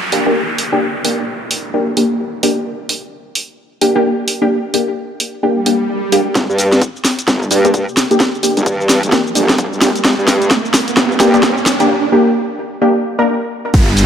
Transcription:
Already playing: downlifter
0.12 synth stab A#3 D4 G4, open hi-hat
0.26 synth stab A#3 D4 G4
0.58 open hi-hat
0.72 synth stab A#3 D4 G4
1.05 synth stab A#3 D4 G4, open hi-hat
1.51 open hi-hat
1.74 synth stab A#3 D4 G4
1.97 synth stab A#3 D4 G4, open hi-hat
2.43 synth stab A#3 D4 G4, open hi-hat
2.89 open hi-hat
3.35 open hi-hat
3.81 synth stab A#3 D4 G4, open hi-hat
3.96 synth stab A#3 D4 G4
4.28 open hi-hat
4.42 synth stab A#3 D4 G4
4.74 synth stab A#3 D4 G4, open hi-hat
5.20 open hi-hat
5.43 synth stab A#3 D4 G4, swell
5.66 synth stab A#3 D4 G4, open hi-hat
6.12 synth stab A#3 D4 G4, open hi-hat
6.35 wobble bass G1, kick, snare, closed hi-hat, riser, shaker
6.49 wobble bass G2, shaker
6.58 open hi-hat, shaker
6.72 snare, closed hi-hat, shaker
6.82 kick, closed hi-hat, shaker
6.96 shaker
7.05 snare, open hi-hat, shaker
7.19 closed hi-hat, shaker
7.28 wobble bass G1, kick, snare, closed hi-hat, shaker
7.42 shaker
7.51 wobble bass G2, synth stab A#3 D4 G4, open hi-hat, shaker
7.65 synth stab A#3 D4 G4, closed hi-hat, shaker
7.74 kick, closed hi-hat, shaker
7.89 shaker
7.97 snare, open hi-hat, shaker
8.11 synth stab A#3 D4 G4, closed hi-hat, shaker
8.20 kick, snare, closed hi-hat, shaker
8.35 shaker
8.43 synth stab A#3 D4 G4, open hi-hat, shaker
8.57 wobble bass G1, closed hi-hat, shaker
8.66 wobble bass G2, kick, closed hi-hat, shaker
8.81 shaker
8.89 snare, open hi-hat, shaker
9.03 wobble bass G1, closed hi-hat, shaker
9.12 synth stab A#3 D4 G4, kick, snare, closed hi-hat, shaker
9.27 shaker
9.35 wobble bass G1, synth stab A#3 D4 G4, open hi-hat, shaker
9.49 snare, closed hi-hat, shaker
9.58 wobble bass G1, kick, closed hi-hat, shaker
9.72 wobble bass G1, shaker
9.81 synth stab A#3 D4 G4, snare, open hi-hat, shaker
9.96 closed hi-hat, shaker
10.05 wobble bass G1, kick, snare, closed hi-hat, shaker
10.19 wobble bass G2, shaker
10.28 snare, open hi-hat, shaker
10.42 closed hi-hat, shaker
10.51 kick, snare, closed hi-hat, shaker
10.65 shaker
10.74 snare, open hi-hat, shaker
10.88 closed hi-hat, shaker
10.97 wobble bass G1, kick, snare, closed hi-hat, shaker
11.12 shaker
11.20 wobble bass G2, synth stab A#3 D4 G4, snare, open hi-hat, shaker
11.34 synth stab A#3 D4 G4, closed hi-hat, shaker
11.43 kick, snare, closed hi-hat, shaker
11.58 shaker
11.66 snare, open hi-hat, shaker
11.80 synth stab A#3 D4 G4, closed hi-hat, shaker
12.12 synth stab A#3 D4 G4
12.82 synth stab A#3 D4 G4
13.19 synth stab A#3 D4 A#4
13.74 wobble bass G1, kick, closed hi-hat, crash, downlifter, shaker
13.89 shaker
13.97 open hi-hat, shaker

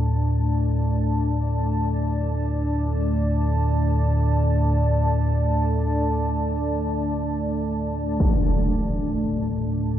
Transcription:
Already playing: synth drone D2 A2, ambient pad A3 D4 D5 A5
8.20 synth drone D2 A2, impact

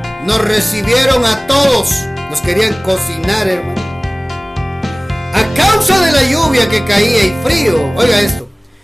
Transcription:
Already playing: picked electric bass A#1, clean electric guitar A#2 C4 D4
0.04 clean electric guitar F4, closed hi-hat
0.31 picked electric bass A#1, clean electric guitar C4, kick, closed hi-hat
0.57 picked electric bass A#1, clean electric guitar D4, snare, closed hi-hat
0.84 picked electric bass A#1, clean electric guitar F4, kick, closed hi-hat
1.11 picked electric bass F1, clean electric guitar F2 F4, kick, closed hi-hat
1.37 clean electric guitar G4, closed hi-hat
1.51 picked electric bass F1
1.64 picked electric bass F1, clean electric guitar F4, snare, closed hi-hat
1.90 picked electric bass F1, clean electric guitar G4, kick, closed hi-hat
2.17 clean electric guitar F4, closed hi-hat
2.44 picked electric bass F1, clean electric guitar G4, kick, closed hi-hat
2.70 picked electric bass F1, clean electric guitar C4, snare, closed hi-hat
2.97 picked electric bass F1, clean electric guitar F4, closed hi-hat
3.24 picked electric bass F1, clean electric guitar F2 F4, kick, closed hi-hat
3.51 clean electric guitar G4, snare, closed hi-hat
3.63 picked electric bass F1
3.77 picked electric bass F1, clean electric guitar F4, snare, closed hi-hat
4.04 picked electric bass F1, clean electric guitar G4, kick, closed hi-hat
4.30 clean electric guitar F4, closed hi-hat
4.56 picked electric bass F1, clean electric guitar G4, kick, closed hi-hat
4.83 picked electric bass F1, clean electric guitar C4, snare, closed hi-hat
5.10 picked electric bass F1, clean electric guitar F4, kick, open hi-hat
5.36 picked electric bass F1, steel-string acoustic guitar F2 C3 F3 A3 C4, clean electric guitar F2 F4, kick, crash
5.63 picked electric bass F1, steel-string acoustic guitar F3 A3 C4, clean electric guitar C4, kick, snare, closed hi-hat
5.89 picked electric bass F1, steel-string acoustic guitar F2 C3 F3 A3 C4, clean electric guitar F4, snare, closed hi-hat
6.16 picked electric bass F1, steel-string acoustic guitar F3 A3 C4, clean electric guitar C4, kick, closed hi-hat
6.42 picked electric bass F1, steel-string acoustic guitar C3 F3 A3 C4, clean electric guitar F3, kick, closed hi-hat
6.69 picked electric bass F1, steel-string acoustic guitar F3 A3 C4, clean electric guitar F4, closed hi-hat
6.96 picked electric bass F1, steel-string acoustic guitar F2 C3 F3 A3 C4, clean electric guitar C4, snare, closed hi-hat
7.22 picked electric bass F1, steel-string acoustic guitar F3 A3 C4, clean electric guitar F4, kick, closed hi-hat
7.49 picked electric bass F1, clean electric guitar F2 F4, steel-string acoustic guitar F2 C3 F3 A3 C4, kick, closed hi-hat
7.75 picked electric bass F1, steel-string acoustic guitar F3 A3 C4, clean electric guitar C4, closed hi-hat
8.02 picked electric bass F1, steel-string acoustic guitar F2 C3 F3 A3 C4, clean electric guitar F4, snare, closed hi-hat
8.29 picked electric bass F1, steel-string acoustic guitar F3 A3 C4, clean electric guitar C4, kick, closed hi-hat

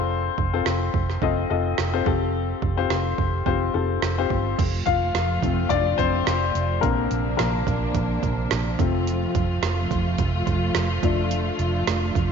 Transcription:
Already playing: fingered electric bass F1, upright piano C4 F4 A4 C5
0.38 fingered electric bass F1, kick
0.53 upright piano C4 F4 A4 C5
0.66 fingered electric bass F1, snare
0.94 fingered electric bass F1, kick
1.10 snare
1.22 fingered electric bass F1, upright piano C4 F4 A4 D#5, kick
1.50 fingered electric bass F1, upright piano C4 F4 A4 D#5
1.78 fingered electric bass F1, snare
1.93 upright piano C4 F4 A4 C5
2.06 fingered electric bass F1, upright piano C4 F4 G4 A4, kick
2.62 fingered electric bass F1, kick
2.77 upright piano C4 F4 G4 C5
2.90 fingered electric bass F1, snare
3.18 fingered electric bass F1, kick
3.46 fingered electric bass F1, upright piano C4 F4 G4 C5, kick
3.73 fingered electric bass F1, upright piano C4 F4 G4 A4
4.02 fingered electric bass F1, snare
4.18 upright piano C4 F4 G4 C5
4.30 fingered electric bass G1, kick
4.58 fingered electric bass F1, string section C3 F3 A3 F4, kick, closed hi-hat, crash
4.86 fingered electric bass F1, upright piano F4 F5, kick, closed hi-hat
5.15 fingered electric bass F1, snare, closed hi-hat
5.42 fingered electric bass F1, upright piano F3 A3 C4, kick, closed hi-hat
5.69 fingered electric bass F1, upright piano D4 D5, kick, closed hi-hat
5.98 fingered electric bass F1, upright piano C4 C5, kick, closed hi-hat
6.27 fingered electric bass F1, snare, closed hi-hat
6.55 fingered electric bass F1, closed hi-hat
6.81 fingered electric bass A#1, upright piano D3 A#3 C4 A#4, string section F3 A#3 D4, kick, closed hi-hat
7.11 fingered electric bass A#1, closed hi-hat
7.37 fingered electric bass A#1, upright piano A#3 A#4, snare, closed hi-hat
7.67 fingered electric bass A#1, kick, closed hi-hat
7.95 fingered electric bass A#1, kick, closed hi-hat
8.23 fingered electric bass A#1, kick, closed hi-hat
8.51 fingered electric bass A#1, snare, closed hi-hat
8.78 fingered electric bass F1, upright piano F3 A3 C4, string section A3 F4, kick, closed hi-hat
9.07 closed hi-hat
9.35 fingered electric bass F1, kick, closed hi-hat
9.62 fingered electric bass F1, snare, closed hi-hat
9.91 fingered electric bass F1, kick, closed hi-hat
10.18 fingered electric bass F1, kick, closed hi-hat
10.47 fingered electric bass F1, kick, closed hi-hat
10.75 fingered electric bass F1, snare, closed hi-hat
11.03 fingered electric bass F1, string section D3, upright piano F3 A3 D4, kick, closed hi-hat
11.31 closed hi-hat
11.59 fingered electric bass F1, closed hi-hat
11.87 fingered electric bass F1, snare, closed hi-hat
12.15 fingered electric bass F1, kick, closed hi-hat

